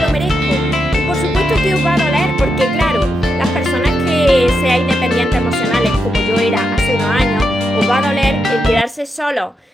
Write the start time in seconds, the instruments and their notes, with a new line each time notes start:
Already playing: clean electric guitar F2 F3 E5
0.08 picked electric bass D2, clean electric guitar D3, kick, closed hi-hat
0.29 picked electric bass D2, clean electric guitar A#3 A4, kick, snare, closed hi-hat
0.42 clean electric guitar C4
0.51 clean electric guitar F3, snare, closed hi-hat
0.72 clean electric guitar C4 E4, closed hi-hat
0.93 picked electric bass D2, clean electric guitar A2 A4, kick, closed hi-hat
1.14 clean electric guitar A#3, closed hi-hat
1.24 clean electric guitar C4
1.35 picked electric bass D2, clean electric guitar E4 F4, kick, closed hi-hat
1.56 picked electric bass D2, clean electric guitar D3 C5, kick, closed hi-hat
1.76 clean electric guitar C4, closed hi-hat
1.97 clean electric guitar F3 C5, snare, closed hi-hat
2.18 clean electric guitar C4 A4, snare, closed hi-hat
2.38 picked electric bass D2, clean electric guitar A2, kick, closed hi-hat
2.60 clean electric guitar C4 F4, closed hi-hat
2.80 picked electric bass E2, clean electric guitar F4 D5, kick, closed hi-hat
3.00 clean electric guitar F2, picked electric bass F2, kick, closed hi-hat
3.23 picked electric bass F2, clean electric guitar D4 A4, kick, closed hi-hat
3.44 clean electric guitar F3, snare, closed hi-hat
3.64 clean electric guitar D4 F4, closed hi-hat
3.85 picked electric bass F2, clean electric guitar C3 A4, kick, closed hi-hat
4.07 clean electric guitar D4, closed hi-hat
4.27 picked electric bass F2, clean electric guitar F4 A4, kick, closed hi-hat
4.48 clean electric guitar F2 C5, picked electric bass F2, kick, closed hi-hat
4.69 clean electric guitar D4, closed hi-hat
4.90 clean electric guitar F3 C5, snare, closed hi-hat
5.11 clean electric guitar D4 A4, snare, closed hi-hat
5.31 picked electric bass F2, clean electric guitar C3, kick, closed hi-hat
5.51 clean electric guitar D4 F4, closed hi-hat
5.64 snare
5.73 picked electric bass C2, clean electric guitar A4 D5, snare
5.84 snare
5.92 clean electric guitar G2, picked electric bass G2, kick, closed hi-hat
6.14 picked electric bass G2, clean electric guitar A#3 A#4, kick, closed hi-hat
6.34 clean electric guitar G3, snare, closed hi-hat
6.57 clean electric guitar A#3 F4, closed hi-hat
6.78 picked electric bass G2, clean electric guitar D3 A#4, kick, closed hi-hat
6.99 clean electric guitar A#3, snare, closed hi-hat
7.18 picked electric bass G2, clean electric guitar F4 A#4, kick, closed hi-hat
7.38 clean electric guitar G2 D5, picked electric bass G2, kick, closed hi-hat
7.60 clean electric guitar A#3, closed hi-hat
7.79 clean electric guitar G3 D5, snare, closed hi-hat
8.03 clean electric guitar A#3 A#4, closed hi-hat
8.23 picked electric bass G2, clean electric guitar D3, kick, snare, closed hi-hat
8.44 clean electric guitar A#3 G4, snare, closed hi-hat
8.65 picked electric bass D#2, clean electric guitar A#4 E5, kick, closed hi-hat